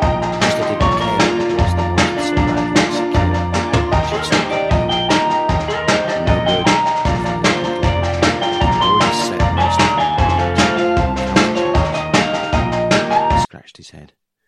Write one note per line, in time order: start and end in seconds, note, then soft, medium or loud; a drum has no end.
0.00 0.43 A#1 medium
0.00 0.76 A#2 medium
0.00 0.14 D#5 loud
0.00 0.38 G5 loud
0.00 0.14 G5 loud
0.00 0.15 A#5 loud
0.00 kick loud
0.00 snare soft
0.21 0.34 D#5 medium
0.21 0.34 G5 medium
0.21 0.34 A#5 loud
0.21 snare soft
0.32 snare soft
0.41 0.79 D#3 medium
0.41 0.79 A#3 medium
0.41 0.79 D#4 medium
0.41 0.79 G4 loud
0.41 0.53 D#5 medium
0.41 0.54 G5 medium
0.41 0.54 A#5 loud
0.41 snare loud
0.41 hi-hat pedal medium
0.60 0.73 D#5 loud
0.60 0.73 G5 medium
0.60 0.74 C6 loud
0.60 muted upright bass stroke medium
0.60 snare soft
0.80 1.22 A#1 loud
0.80 1.55 A#2 medium
0.80 1.00 C#5 loud
0.80 0.92 D5 loud
0.80 0.92 F5 medium
0.80 0.93 A#5 loud
0.80 kick loud
0.80 snare soft
0.91 snare soft
1.00 1.19 A#4 loud
1.00 1.12 D5 medium
1.00 1.12 F5 medium
1.00 1.12 A#5 medium
1.00 snare soft
1.18 1.57 D3 medium
1.18 1.57 A#3 medium
1.18 1.57 D4 medium
1.18 1.77 F4 medium
1.18 1.58 F4 loud
1.18 1.31 D5 medium
1.18 1.31 F5 medium
1.18 1.32 A#5 medium
1.18 snare loud
1.18 hi-hat pedal medium
1.39 1.51 D5 medium
1.39 1.51 F5 medium
1.39 1.52 A#5 medium
1.39 muted upright bass stroke medium
1.39 snare soft
1.49 snare soft
1.57 2.00 F2 medium
1.57 2.33 F2 medium
1.57 1.70 D5 loud
1.57 1.70 F5 medium
1.57 1.71 A#5 loud
1.57 kick loud
1.57 snare soft
1.77 1.90 D5 medium
1.77 1.90 F5 medium
1.77 1.90 A#5 loud
1.77 snare soft
1.97 2.16 D3 medium
1.97 2.17 A#3 medium
1.97 2.17 D4 medium
1.97 2.17 F4 medium
1.97 2.16 F4 loud
1.97 2.09 D5 medium
1.97 2.09 F5 medium
1.97 2.10 A#5 medium
1.97 snare loud
1.97 hi-hat pedal medium
2.17 3.31 D4 loud
2.17 2.37 D4 soft
2.17 2.36 F4 medium
2.17 2.29 D5 medium
2.17 2.29 F5 medium
2.17 2.29 A#5 medium
2.17 muted upright bass stroke medium
2.17 snare soft
2.36 2.78 A#1 loud
2.36 3.11 A#2 medium
2.36 2.48 D5 loud
2.36 2.49 F5 medium
2.36 2.49 A#5 loud
2.36 kick loud
2.36 snare soft
2.47 snare soft
2.55 2.68 D5 medium
2.55 2.68 F5 medium
2.55 2.68 A#5 medium
2.55 snare soft
2.75 2.94 D3 medium
2.75 2.95 A#3 medium
2.75 2.95 D4 medium
2.75 2.94 F4 loud
2.75 2.87 D5 medium
2.75 2.88 F5 medium
2.75 2.88 C6 loud
2.75 snare loud
2.75 hi-hat pedal medium
2.94 3.15 D4 medium
2.94 3.14 F4 medium
2.94 3.07 D5 medium
2.94 3.07 F5 medium
2.94 3.07 A#5 loud
2.94 muted upright bass stroke medium
2.94 snare soft
3.14 3.56 F2 medium
3.14 3.89 F2 medium
3.14 3.26 D5 loud
3.14 3.27 F5 loud
3.14 3.27 A#5 loud
3.14 kick loud
3.14 snare soft
3.33 3.45 D5 medium
3.33 3.46 F5 medium
3.33 3.46 A#5 loud
3.33 snare soft
3.52 3.72 D3 medium
3.52 3.73 A#3 medium
3.52 3.73 D4 medium
3.52 3.71 F4 loud
3.52 3.65 D5 medium
3.52 3.65 F5 medium
3.52 3.72 G#5 medium
3.52 3.66 A#5 loud
3.52 snare medium
3.52 hi-hat pedal medium
3.72 3.93 D4 soft
3.72 3.92 F4 medium
3.72 3.85 D5 medium
3.72 3.85 F5 medium
3.72 3.91 A#5 medium
3.72 3.85 C6 loud
3.72 muted upright bass stroke medium
3.72 floor tom loud
3.92 4.34 D#2 medium
3.92 4.29 D#3 medium
3.92 4.04 D#5 loud
3.92 4.04 G5 loud
3.92 4.05 A#5 loud
3.92 kick loud
3.92 snare soft
4.03 snare soft
4.11 4.30 A#4 loud
4.11 4.24 D#5 medium
4.11 4.24 G5 medium
4.11 4.24 C6 medium
4.11 snare soft
4.30 4.50 D#3 medium
4.30 4.50 A#3 medium
4.30 4.51 D#4 medium
4.30 4.49 G4 loud
4.30 4.50 C5 medium
4.30 4.43 D#5 medium
4.30 4.44 G5 medium
4.30 4.44 A#5 medium
4.30 snare loud
4.30 hi-hat pedal medium
4.50 4.71 D#4 medium
4.50 4.70 G4 medium
4.50 4.69 D5 medium
4.50 4.63 D#5 medium
4.50 4.63 G5 medium
4.50 4.64 A#5 medium
4.50 muted upright bass stroke medium
4.50 snare soft
4.69 5.12 A#1 medium
4.69 5.45 A#2 loud
4.69 4.89 D#5 medium
4.69 4.83 D#5 medium
4.69 4.83 G5 medium
4.69 4.83 A#5 loud
4.69 kick loud
4.69 snare soft
4.89 5.02 D#5 medium
4.89 5.09 G5 loud
4.89 5.02 G5 medium
4.89 5.03 A#5 medium
4.89 snare soft
5.09 5.29 D#3 medium
5.09 5.29 A#3 medium
5.09 5.29 D#4 medium
5.09 5.28 G4 loud
5.09 5.21 D#5 medium
5.09 5.22 G5 medium
5.09 5.48 A#5 loud
5.09 5.22 A#5 medium
5.09 snare loud
5.09 hi-hat pedal medium
5.29 5.49 D#4 medium
5.29 5.48 G4 medium
5.29 5.41 D#5 medium
5.29 5.41 G5 medium
5.29 5.42 A#5 medium
5.29 muted upright bass stroke medium
5.29 snare soft
5.49 5.90 D#2 loud
5.49 5.61 D#5 loud
5.49 5.61 G5 medium
5.49 5.61 A#5 loud
5.49 kick loud
5.49 snare soft
5.59 snare soft
5.68 5.88 A#4 loud
5.68 5.80 D#5 medium
5.68 5.81 G5 medium
5.68 5.81 C6 medium
5.68 snare soft
5.87 6.07 D#3 medium
5.87 6.07 A#3 medium
5.87 6.07 D#4 loud
5.87 6.06 G4 medium
5.87 6.08 C5 medium
5.87 6.00 D#5 medium
5.87 6.00 G5 medium
5.87 6.00 A#5 medium
5.87 snare loud
5.87 hi-hat pedal medium
6.07 6.27 D#4 medium
6.07 6.26 G4 medium
6.07 6.27 D5 medium
6.07 6.19 D#5 medium
6.07 6.20 G5 medium
6.07 6.20 A#5 medium
6.07 muted upright bass stroke medium
6.07 snare soft
6.27 6.69 A#1 medium
6.27 6.65 D3 medium
6.27 6.46 D#5 loud
6.27 6.39 D#5 medium
6.27 6.39 G5 medium
6.27 6.40 A#5 loud
6.27 kick loud
6.27 snare soft
6.46 6.58 D#5 medium
6.46 6.65 G5 loud
6.46 6.59 G5 medium
6.46 6.59 C6 medium
6.46 snare soft
6.65 7.04 C3 medium
6.65 6.78 D#5 medium
6.65 6.79 G5 medium
6.65 7.04 A#5 medium
6.65 6.79 A#5 medium
6.65 snare loud
6.65 hi-hat pedal medium
6.85 6.97 D#5 medium
6.85 6.98 G5 medium
6.85 6.98 A#5 medium
6.85 muted upright bass stroke medium
6.85 snare soft
6.96 snare soft
7.05 7.46 A#1 loud
7.05 7.80 A#2 medium
7.05 7.17 D5 loud
7.05 7.17 F5 medium
7.05 7.18 A#5 loud
7.05 kick loud
7.05 snare soft
7.15 snare soft
7.24 7.36 D5 medium
7.24 7.37 F5 medium
7.24 7.37 A#5 loud
7.24 snare soft
7.43 7.63 D3 medium
7.43 7.64 A#3 medium
7.43 7.64 D4 medium
7.43 7.62 F4 loud
7.43 7.83 C5 loud
7.43 7.56 D5 medium
7.43 7.56 F5 medium
7.43 7.57 A#5 medium
7.43 snare loud
7.43 hi-hat pedal medium
7.63 7.84 D4 medium
7.63 7.83 F4 medium
7.63 7.75 D5 medium
7.63 7.76 F5 medium
7.63 7.76 A#5 medium
7.63 muted upright bass stroke medium
7.63 snare soft
7.82 8.24 F1 medium
7.82 8.58 F2 loud
7.82 7.95 D5 loud
7.82 8.22 D5 loud
7.82 7.95 F5 medium
7.82 7.96 A#5 loud
7.82 kick loud
7.82 snare soft
8.01 8.14 D5 medium
8.01 8.14 F5 medium
8.01 8.15 G5 medium
8.01 snare soft
8.13 snare soft
8.21 8.42 D3 medium
8.21 8.42 A#3 medium
8.21 8.42 D4 medium
8.21 8.34 D5 medium
8.21 8.34 F5 medium
8.21 8.41 F5 loud
8.21 8.35 A#5 medium
8.21 snare loud
8.21 hi-hat pedal medium
8.25 8.41 F4 loud
8.41 8.62 D4 medium
8.41 8.61 F4 medium
8.41 8.53 D5 medium
8.41 8.54 F5 medium
8.41 8.61 G5 loud
8.41 8.54 A#5 medium
8.41 muted upright bass stroke medium
8.41 snare soft
8.52 snare soft
8.60 9.03 A#1 loud
8.60 9.36 A#2 medium
8.60 8.73 D5 loud
8.60 8.73 F5 loud
8.60 8.80 A#5 loud
8.60 8.74 A#5 loud
8.60 kick loud
8.60 snare soft
8.71 snare soft
8.80 8.93 D5 medium
8.80 8.93 F5 medium
8.80 8.93 A#5 medium
8.80 9.00 C6 loud
8.80 snare soft
9.00 9.20 D3 medium
9.00 9.20 A#3 medium
9.00 9.20 D4 loud
9.00 9.19 F4 medium
9.00 9.12 D5 medium
9.00 9.12 F5 medium
9.00 9.20 A#5 loud
9.00 9.13 A#5 medium
9.00 snare loud
9.00 hi-hat pedal medium
9.19 9.40 D4 medium
9.19 9.39 F4 medium
9.19 9.32 D5 medium
9.19 9.32 F5 medium
9.19 9.33 C6 medium
9.19 muted upright bass stroke medium
9.19 snare soft
9.39 9.81 F1 medium
9.39 9.77 G#2 medium
9.39 9.51 D5 loud
9.39 9.52 F5 loud
9.39 9.52 A#5 loud
9.39 kick loud
9.39 snare soft
9.57 9.76 D5 medium
9.57 9.71 D5 medium
9.57 9.72 F5 medium
9.57 9.77 A#5 loud
9.57 9.72 A#5 medium
9.57 snare soft
9.78 9.97 D5 medium
9.78 9.91 D5 medium
9.78 9.91 F5 medium
9.78 9.98 A#5 medium
9.78 9.91 A#5 medium
9.78 snare loud
9.78 hi-hat pedal medium
9.97 10.10 D5 medium
9.97 10.16 F5 medium
9.97 10.10 F5 medium
9.97 10.17 G#5 loud
9.97 10.11 A#5 medium
9.97 muted upright bass stroke medium
9.97 snare soft
10.17 10.59 F1 loud
10.17 10.93 F2 medium
10.17 10.36 C5 medium
10.17 10.30 C5 loud
10.17 10.30 F5 loud
10.17 10.38 G#5 loud
10.17 10.30 A5 loud
10.17 kick loud
10.17 snare soft
10.29 snare soft
10.37 10.55 A4 medium
10.37 10.50 C5 medium
10.37 10.57 F5 medium
10.37 10.50 F5 medium
10.37 10.50 A5 medium
10.37 snare soft
10.57 10.76 F3 medium
10.57 10.77 A3 medium
10.57 10.77 C4 loud
10.57 10.76 F4 medium
10.57 10.75 A4 medium
10.57 10.69 C5 medium
10.57 10.70 F5 medium
10.57 10.76 F5 medium
10.57 10.70 A5 medium
10.57 snare loud
10.57 hi-hat pedal medium
10.76 10.97 C4 medium
10.76 10.96 F4 medium
10.76 10.88 C5 medium
10.76 10.96 F5 loud
10.76 10.89 F5 medium
10.76 10.89 A5 medium
10.76 muted upright bass stroke medium
10.76 snare soft
10.96 11.38 C2 medium
10.96 11.71 C3 medium
10.96 11.08 C5 medium
10.96 11.09 F5 medium
10.96 11.09 A5 loud
10.96 kick loud
10.96 snare soft
11.16 11.28 C5 medium
11.16 11.28 F5 medium
11.16 11.29 A5 medium
11.16 snare soft
11.26 snare soft
11.35 11.54 F3 medium
11.35 11.55 A3 medium
11.35 11.55 C4 medium
11.35 11.54 F4 loud
11.35 11.47 C5 medium
11.35 11.47 F5 medium
11.35 snare loud
11.35 hi-hat pedal medium
11.54 11.75 C4 medium
11.54 11.74 F4 medium
11.54 11.66 C5 medium
11.54 11.93 C#5 loud
11.54 11.67 F5 medium
11.54 11.67 A5 medium
11.54 muted upright bass stroke medium
11.54 snare soft
11.74 12.16 D#2 loud
11.74 12.13 D#3 medium
11.74 11.86 D#5 loud
11.74 11.87 G5 medium
11.74 11.87 A#5 loud
11.74 kick loud
11.74 snare soft
11.85 snare soft
11.94 12.06 D#5 medium
11.94 12.13 D#5 loud
11.94 12.06 G5 medium
11.94 12.07 A#5 medium
11.94 snare soft
12.13 12.33 D#3 medium
12.13 12.33 A#3 medium
12.13 12.34 D#4 loud
12.13 12.32 G4 loud
12.13 12.25 D#5 medium
12.13 12.52 F5 loud
12.13 12.26 G5 medium
12.13 12.26 A#5 medium
12.13 snare loud
12.13 hi-hat pedal medium
12.33 12.53 D#4 medium
12.33 12.52 G4 medium
12.33 12.45 D#5 medium
12.33 12.46 G5 medium
12.33 12.46 A#5 medium
12.33 muted upright bass stroke medium
12.33 snare soft
12.43 snare soft
12.52 12.94 A#1 medium
12.52 13.28 A#2 medium
12.52 12.64 D#5 loud
12.52 12.91 D#5 loud
12.52 12.65 G5 medium
12.52 12.65 A#5 loud
12.52 kick loud
12.52 snare soft
12.72 12.84 D#5 medium
12.72 12.84 G5 medium
12.72 12.85 A#5 medium
12.72 snare soft
12.91 13.29 D#3 medium
12.91 13.29 A#3 medium
12.91 13.30 D#4 loud
12.91 13.30 G4 medium
12.91 13.03 D#5 medium
12.91 13.04 G5 medium
12.91 13.04 A#5 medium
12.91 snare loud
12.91 hi-hat pedal medium
13.11 13.23 D#5 medium
13.11 13.23 G5 medium
13.11 13.45 A#5 loud
13.11 13.24 A#5 medium
13.11 muted upright bass stroke medium
13.11 snare soft
13.30 13.45 A#1 medium
13.30 13.45 A#2 medium
13.30 13.42 D5 loud
13.30 13.43 F5 loud
13.30 13.43 A#5 loud
13.30 kick loud
13.30 snare soft
13.40 snare soft